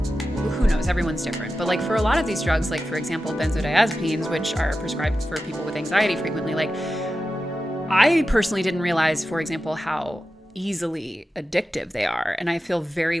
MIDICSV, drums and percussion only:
0, 0, Header, 1, 2, 480
1, 0, Start_track
1, 0, Tempo, 645161
1, 628, Time_signature, 4, 2, 24, 8
1, 8007, End_track
2, 0, Start_track
2, 0, Title_t, "Drums"
2, 35, Note_on_c, 9, 82, 68
2, 109, Note_off_c, 9, 82, 0
2, 149, Note_on_c, 9, 26, 75
2, 153, Note_on_c, 9, 82, 54
2, 223, Note_off_c, 9, 26, 0
2, 228, Note_off_c, 9, 82, 0
2, 273, Note_on_c, 9, 82, 32
2, 347, Note_off_c, 9, 82, 0
2, 514, Note_on_c, 9, 82, 65
2, 588, Note_off_c, 9, 82, 0
2, 630, Note_on_c, 9, 36, 105
2, 634, Note_on_c, 9, 82, 58
2, 705, Note_off_c, 9, 36, 0
2, 709, Note_off_c, 9, 82, 0
2, 751, Note_on_c, 9, 63, 86
2, 753, Note_on_c, 9, 64, 83
2, 756, Note_on_c, 9, 82, 33
2, 825, Note_off_c, 9, 63, 0
2, 827, Note_off_c, 9, 64, 0
2, 830, Note_off_c, 9, 82, 0
2, 990, Note_on_c, 9, 26, 69
2, 995, Note_on_c, 9, 82, 63
2, 1065, Note_off_c, 9, 26, 0
2, 1069, Note_off_c, 9, 82, 0
2, 1113, Note_on_c, 9, 82, 53
2, 1187, Note_off_c, 9, 82, 0
2, 1235, Note_on_c, 9, 82, 32
2, 1309, Note_off_c, 9, 82, 0
2, 1348, Note_on_c, 9, 64, 67
2, 1423, Note_off_c, 9, 64, 0
2, 1470, Note_on_c, 9, 36, 97
2, 1473, Note_on_c, 9, 82, 63
2, 1545, Note_off_c, 9, 36, 0
2, 1548, Note_off_c, 9, 82, 0
2, 1592, Note_on_c, 9, 82, 53
2, 1666, Note_off_c, 9, 82, 0
2, 1712, Note_on_c, 9, 82, 33
2, 1787, Note_off_c, 9, 82, 0
2, 1830, Note_on_c, 9, 36, 107
2, 1904, Note_off_c, 9, 36, 0
2, 1947, Note_on_c, 9, 64, 74
2, 1952, Note_on_c, 9, 82, 64
2, 2021, Note_off_c, 9, 64, 0
2, 2026, Note_off_c, 9, 82, 0
2, 2067, Note_on_c, 9, 26, 72
2, 2071, Note_on_c, 9, 82, 55
2, 2141, Note_off_c, 9, 26, 0
2, 2146, Note_off_c, 9, 82, 0
2, 2193, Note_on_c, 9, 82, 31
2, 2268, Note_off_c, 9, 82, 0
2, 2432, Note_on_c, 9, 82, 61
2, 2506, Note_off_c, 9, 82, 0
2, 2550, Note_on_c, 9, 36, 100
2, 2553, Note_on_c, 9, 82, 49
2, 2625, Note_off_c, 9, 36, 0
2, 2627, Note_off_c, 9, 82, 0
2, 2665, Note_on_c, 9, 63, 84
2, 2666, Note_on_c, 9, 64, 64
2, 2673, Note_on_c, 9, 82, 32
2, 2740, Note_off_c, 9, 63, 0
2, 2740, Note_off_c, 9, 64, 0
2, 2748, Note_off_c, 9, 82, 0
2, 2909, Note_on_c, 9, 26, 66
2, 2913, Note_on_c, 9, 82, 63
2, 2983, Note_off_c, 9, 26, 0
2, 2987, Note_off_c, 9, 82, 0
2, 3033, Note_on_c, 9, 82, 50
2, 3108, Note_off_c, 9, 82, 0
2, 3154, Note_on_c, 9, 82, 29
2, 3228, Note_off_c, 9, 82, 0
2, 3269, Note_on_c, 9, 64, 66
2, 3343, Note_off_c, 9, 64, 0
2, 3390, Note_on_c, 9, 36, 95
2, 3394, Note_on_c, 9, 82, 64
2, 3465, Note_off_c, 9, 36, 0
2, 3468, Note_off_c, 9, 82, 0
2, 3513, Note_on_c, 9, 82, 53
2, 3587, Note_off_c, 9, 82, 0
2, 3632, Note_on_c, 9, 63, 59
2, 3634, Note_on_c, 9, 82, 33
2, 3707, Note_off_c, 9, 63, 0
2, 3708, Note_off_c, 9, 82, 0
2, 3750, Note_on_c, 9, 36, 98
2, 3824, Note_off_c, 9, 36, 0
2, 3874, Note_on_c, 9, 82, 64
2, 3948, Note_off_c, 9, 82, 0
2, 3990, Note_on_c, 9, 26, 66
2, 3994, Note_on_c, 9, 82, 50
2, 4064, Note_off_c, 9, 26, 0
2, 4069, Note_off_c, 9, 82, 0
2, 4116, Note_on_c, 9, 82, 31
2, 4190, Note_off_c, 9, 82, 0
2, 4355, Note_on_c, 9, 82, 61
2, 4429, Note_off_c, 9, 82, 0
2, 4469, Note_on_c, 9, 38, 90
2, 4469, Note_on_c, 9, 39, 78
2, 4543, Note_off_c, 9, 38, 0
2, 4543, Note_off_c, 9, 39, 0
2, 8007, End_track
0, 0, End_of_file